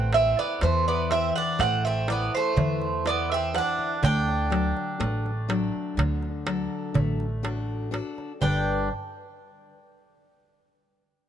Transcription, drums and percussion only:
0.13 darbuka tek
0.37 darbuka tek
0.61 darbuka tek
1.11 darbuka tek
1.60 darbuka tek
2.08 darbuka tek
2.57 darbuka dum
2.81 darbuka tek
3.06 darbuka tek
3.55 darbuka tek
3.79 darbuka tek
4.03 darbuka dum
4.29 darbuka tek
4.52 darbuka tek
4.77 darbuka tek
5.01 darbuka tek
5.26 darbuka tek
5.50 darbuka tek
5.99 darbuka tek, darbuka dum
6.22 darbuka tek
6.47 darbuka tek
6.95 darbuka dum
7.20 darbuka tek
7.45 darbuka tek
7.94 darbuka tek
8.18 darbuka tek
8.42 darbuka dum

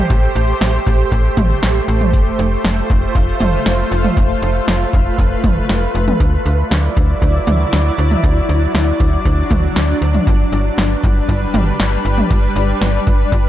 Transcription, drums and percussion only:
0.10 kick, closed hi-hat
0.36 closed hi-hat
0.61 snare, closed hi-hat
0.87 kick, closed hi-hat
1.12 kick, closed hi-hat
1.37 kick, closed hi-hat, mid tom
1.63 snare, closed hi-hat
1.88 closed hi-hat
2.01 mid tom
2.14 kick, closed hi-hat
2.39 closed hi-hat
2.65 snare, closed hi-hat
2.90 kick, closed hi-hat
3.15 kick, closed hi-hat
3.40 closed hi-hat, mid tom
3.66 snare, closed hi-hat
3.92 closed hi-hat
4.04 mid tom
4.17 kick, closed hi-hat
4.42 closed hi-hat
4.68 snare, closed hi-hat
4.93 kick, closed hi-hat
5.18 kick, closed hi-hat
5.44 kick, closed hi-hat, mid tom
5.69 snare, closed hi-hat
5.95 closed hi-hat
6.08 mid tom
6.20 kick, closed hi-hat
6.46 closed hi-hat
6.71 snare, closed hi-hat
6.97 kick, closed hi-hat
7.22 kick, closed hi-hat
7.47 closed hi-hat, mid tom
7.73 snare, closed hi-hat
7.98 closed hi-hat
8.11 mid tom
8.24 kick, closed hi-hat
8.49 closed hi-hat
8.75 snare, closed hi-hat
9.00 kick, closed hi-hat
9.25 kick, closed hi-hat
9.51 kick, closed hi-hat, mid tom
9.76 snare, closed hi-hat
10.02 closed hi-hat
10.15 mid tom
10.27 kick, closed hi-hat
10.53 closed hi-hat
10.78 snare, closed hi-hat
11.03 kick, closed hi-hat
11.29 kick, closed hi-hat
11.54 closed hi-hat, mid tom
11.80 snare, closed hi-hat
12.05 closed hi-hat
12.18 mid tom
12.30 kick, closed hi-hat
12.56 closed hi-hat
12.82 snare, closed hi-hat
13.07 kick, closed hi-hat
13.32 kick, closed hi-hat

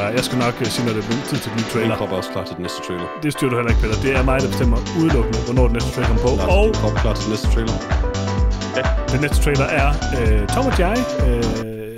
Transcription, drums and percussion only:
0.17 snare, closed hi-hat, open hi-hat, shaker
0.29 closed hi-hat, shaker
0.40 kick, snare, closed hi-hat, shaker
0.64 snare, closed hi-hat, open hi-hat, shaker
0.77 snare, shaker
0.88 kick, snare, closed hi-hat, shaker
1.01 snare
1.11 snare, closed hi-hat, open hi-hat, shaker
1.24 shaker
1.34 kick, snare, closed hi-hat, shaker
1.58 snare, closed hi-hat, open hi-hat, shaker
1.71 shaker
3.68 kick, closed hi-hat, crash, shaker
3.92 closed hi-hat, open hi-hat, shaker
4.06 closed hi-hat, shaker
4.16 kick, snare, clap, closed hi-hat, shaker
4.39 snare, closed hi-hat, open hi-hat, shaker
4.51 snare, shaker
4.63 kick, closed hi-hat, shaker
4.75 snare
4.86 closed hi-hat, open hi-hat, shaker
4.99 shaker
5.09 kick, snare, clap, closed hi-hat, shaker
5.33 closed hi-hat, open hi-hat, shaker
5.46 shaker
5.56 kick, closed hi-hat, shaker
5.80 closed hi-hat, open hi-hat, shaker
5.93 shaker
6.03 kick, snare, clap, closed hi-hat, shaker
6.16 snare
6.27 closed hi-hat, open hi-hat, shaker
6.40 shaker
6.50 kick, closed hi-hat, shaker
6.73 closed hi-hat, open hi-hat, shaker
6.87 shaker
6.97 kick, snare, clap, closed hi-hat, shaker
7.20 closed hi-hat, open hi-hat, shaker
7.34 snare, shaker
7.44 kick, closed hi-hat, shaker
7.67 closed hi-hat, open hi-hat, shaker
7.80 closed hi-hat, shaker
7.91 kick, snare, clap, closed hi-hat, shaker
8.14 snare, closed hi-hat, open hi-hat, shaker
8.26 snare, shaker
8.37 kick, closed hi-hat, shaker
8.50 snare
8.61 closed hi-hat, open hi-hat, shaker
8.75 shaker
8.84 kick, snare, clap, closed hi-hat, shaker
9.08 closed hi-hat, open hi-hat, shaker
9.21 shaker
9.31 kick, closed hi-hat, shaker
9.55 closed hi-hat, open hi-hat, shaker
9.68 shaker
9.78 kick, snare, clap, closed hi-hat, shaker
9.91 snare
10.02 closed hi-hat, open hi-hat, shaker
10.15 shaker
10.25 kick, closed hi-hat, shaker
10.49 closed hi-hat, open hi-hat, shaker
10.62 shaker
10.72 kick, snare, clap, closed hi-hat, shaker
10.95 closed hi-hat, open hi-hat, shaker
11.08 snare, shaker
11.19 kick, closed hi-hat, shaker
11.42 closed hi-hat, open hi-hat, shaker
11.55 closed hi-hat, shaker

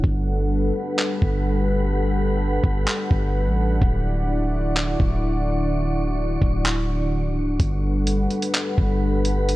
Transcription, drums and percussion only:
0.04 kick
0.99 clap
1.22 kick
2.64 kick
2.88 clap
3.11 kick
3.82 kick
4.77 clap
5.00 kick
6.42 kick
6.66 clap
7.60 kick, closed hi-hat
8.07 closed hi-hat
8.30 closed hi-hat
8.42 closed hi-hat
8.54 clap, closed hi-hat
8.78 kick
9.25 closed hi-hat
9.49 closed hi-hat

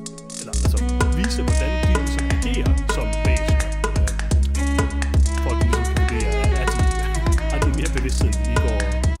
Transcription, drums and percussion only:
0.06 closed hi-hat
0.18 closed hi-hat
0.30 closed hi-hat
0.32 closed hi-hat
0.34 closed hi-hat
0.37 closed hi-hat
0.39 closed hi-hat
0.41 closed hi-hat
0.53 closed hi-hat
0.56 closed hi-hat
0.58 closed hi-hat
0.60 closed hi-hat
0.63 kick, closed hi-hat
0.65 closed hi-hat
0.77 closed hi-hat, cabasa
0.89 closed hi-hat
1.01 kick, cross-stick, closed hi-hat
1.12 closed hi-hat
1.24 finger snap, closed hi-hat
1.36 closed hi-hat
1.48 kick, closed hi-hat
1.50 closed hi-hat
1.52 closed hi-hat
1.55 closed hi-hat
1.57 closed hi-hat
1.60 closed hi-hat
1.83 kick, closed hi-hat
1.95 cross-stick, closed hi-hat
2.07 closed hi-hat, cabasa
2.19 finger snap, closed hi-hat
2.30 finger snap, kick, closed hi-hat
2.42 closed hi-hat
2.54 closed hi-hat
2.66 kick
2.78 closed hi-hat
2.89 cross-stick, closed hi-hat
3.01 closed hi-hat
3.13 closed hi-hat
3.25 kick, closed hi-hat
3.37 closed hi-hat
3.48 finger snap, kick, closed hi-hat
3.60 finger snap, closed hi-hat, cabasa
3.72 closed hi-hat
3.84 cross-stick, closed hi-hat
3.96 kick, closed hi-hat
4.08 finger snap, closed hi-hat, cabasa
4.19 finger snap, closed hi-hat
4.31 kick, closed hi-hat
4.43 closed hi-hat
4.55 closed hi-hat, cabasa
4.59 cabasa
4.63 closed hi-hat, cabasa
4.67 cabasa
4.71 cabasa
4.75 kick, cross-stick, closed hi-hat, cabasa
4.90 closed hi-hat
5.02 finger snap, closed hi-hat
5.14 kick, closed hi-hat
5.17 closed hi-hat
5.20 closed hi-hat
5.23 closed hi-hat
5.26 closed hi-hat
5.29 closed hi-hat
5.32 closed hi-hat
5.35 finger snap, closed hi-hat
5.49 closed hi-hat
5.61 kick, closed hi-hat
5.73 cross-stick, closed hi-hat
5.85 closed hi-hat, cabasa
5.97 finger snap, kick, closed hi-hat
6.09 finger snap, closed hi-hat
6.20 closed hi-hat
6.32 closed hi-hat
6.44 kick, closed hi-hat
6.56 closed hi-hat
6.67 cross-stick, closed hi-hat
6.71 closed hi-hat
6.75 kick, closed hi-hat
6.79 closed hi-hat
6.83 closed hi-hat
6.87 closed hi-hat
6.91 closed hi-hat
6.95 closed hi-hat
6.99 closed hi-hat
7.03 closed hi-hat
7.15 closed hi-hat
7.26 finger snap, kick
7.32 closed hi-hat, cabasa
7.38 finger snap, closed hi-hat
7.50 closed hi-hat
7.62 kick, cross-stick, closed hi-hat
7.74 closed hi-hat
7.78 closed hi-hat
7.82 finger snap, closed hi-hat
7.85 closed hi-hat, cabasa
7.89 closed hi-hat
7.93 closed hi-hat
7.97 finger snap, closed hi-hat
8.09 closed hi-hat
8.12 closed hi-hat
8.15 closed hi-hat
8.18 kick, closed hi-hat
8.33 closed hi-hat, cabasa
8.45 closed hi-hat
8.56 kick, cross-stick, closed hi-hat
8.68 closed hi-hat
8.80 finger snap, closed hi-hat
8.92 closed hi-hat
9.04 kick, closed hi-hat

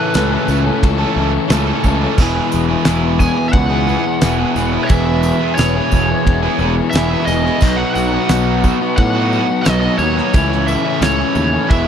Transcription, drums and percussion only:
0.14 snare, ride bell, tambourine
0.48 tambourine
0.83 kick, ride bell, tambourine
1.50 snare, ride bell, tambourine
1.84 kick, tambourine
2.18 kick, crash, tambourine
2.52 tambourine
2.85 snare, ride bell, tambourine
3.20 kick, tambourine
3.53 kick, ride bell
3.89 tambourine
4.21 snare, ride bell, tambourine
4.56 tambourine
4.89 kick, ride bell, tambourine
5.23 tambourine
5.58 snare, ride bell, tambourine
5.91 kick, tambourine
6.27 kick, ride bell
6.59 tambourine
6.93 snare, ride bell, tambourine
7.28 tambourine
7.46 snare
7.61 kick, tambourine, crash
7.95 tambourine
8.29 snare, ride bell, tambourine
8.64 kick, tambourine
8.98 kick, ride bell
9.32 tambourine
9.65 snare, ride bell, tambourine
9.99 tambourine
10.18 snare
10.33 kick, ride bell, tambourine
10.52 snare
10.68 tambourine
11.02 snare, ride bell, tambourine
11.35 tambourine
11.70 kick, ride bell, tambourine

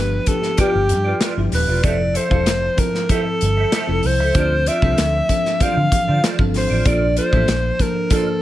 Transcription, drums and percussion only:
0.26 kick, closed hi-hat
0.43 snare
0.57 kick, closed hi-hat
0.89 closed hi-hat
1.21 snare, closed hi-hat
1.52 snare, open hi-hat
1.83 kick, closed hi-hat
2.15 closed hi-hat
2.31 kick
2.46 snare, closed hi-hat
2.78 kick, closed hi-hat
2.95 snare
3.09 kick, closed hi-hat
3.41 closed hi-hat
3.72 snare, closed hi-hat
4.03 open hi-hat
4.35 kick, closed hi-hat
4.66 closed hi-hat
4.82 kick
4.98 snare, closed hi-hat
5.29 kick, closed hi-hat
5.46 snare
5.60 kick, closed hi-hat
5.92 kick, closed hi-hat
6.24 snare, closed hi-hat
6.39 kick
6.54 snare, open hi-hat
6.85 kick, closed hi-hat
7.17 closed hi-hat
7.33 kick
7.48 snare, closed hi-hat
7.79 kick, closed hi-hat
8.10 kick, closed hi-hat

